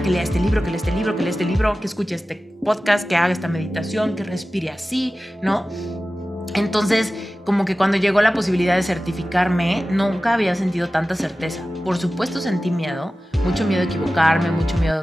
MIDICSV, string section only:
0, 0, Header, 1, 2, 480
1, 0, Start_track
1, 0, Key_signature, -1, "minor"
1, 0, Tempo, 714286
1, 1283, Time_signature, 4, 2, 24, 8
1, 10018, End_track
2, 0, Start_track
2, 0, Title_t, "String section"
2, 0, Program_c, 0, 48
2, 0, Note_on_c, 0, 50, 83
2, 0, Note_on_c, 0, 53, 93
2, 0, Note_on_c, 0, 57, 75
2, 0, Note_on_c, 0, 62, 79
2, 1258, Note_off_c, 0, 50, 0
2, 1259, Note_off_c, 0, 53, 0
2, 1260, Note_off_c, 0, 57, 0
2, 1267, Note_off_c, 0, 62, 0
2, 1285, Note_on_c, 0, 43, 75
2, 1285, Note_on_c, 0, 55, 68
2, 1285, Note_on_c, 0, 60, 68
2, 1287, Note_on_c, 0, 65, 82
2, 2947, Note_off_c, 0, 43, 0
2, 2947, Note_off_c, 0, 55, 0
2, 2947, Note_off_c, 0, 60, 0
2, 2948, Note_off_c, 0, 65, 0
2, 2960, Note_on_c, 0, 41, 71
2, 2960, Note_on_c, 0, 57, 66
2, 2962, Note_on_c, 0, 53, 64
2, 2962, Note_on_c, 0, 76, 81
2, 5100, Note_off_c, 0, 41, 0
2, 5100, Note_off_c, 0, 57, 0
2, 5101, Note_off_c, 0, 53, 0
2, 5101, Note_off_c, 0, 76, 0
2, 5122, Note_on_c, 0, 38, 75
2, 5124, Note_on_c, 0, 53, 87
2, 5124, Note_on_c, 0, 60, 70
2, 5125, Note_on_c, 0, 50, 70
2, 8455, Note_off_c, 0, 38, 0
2, 8457, Note_off_c, 0, 50, 0
2, 8457, Note_off_c, 0, 53, 0
2, 8457, Note_off_c, 0, 60, 0
2, 8964, Note_on_c, 0, 55, 85
2, 8964, Note_on_c, 0, 60, 79
2, 8964, Note_on_c, 0, 65, 91
2, 10018, Note_off_c, 0, 55, 0
2, 10018, Note_off_c, 0, 60, 0
2, 10018, Note_off_c, 0, 65, 0
2, 10018, End_track
0, 0, End_of_file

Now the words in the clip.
que lea este libro, que lea este libro, que lea este libro, que escuche este podcast, que haga esta meditación, que respire así, ¿no? Entonces, como que cuando llegó la posibilidad de certificarme, nunca había sentido tanta certeza. Por supuesto sentí miedo, mucho miedo de equivocarme, mucho miedo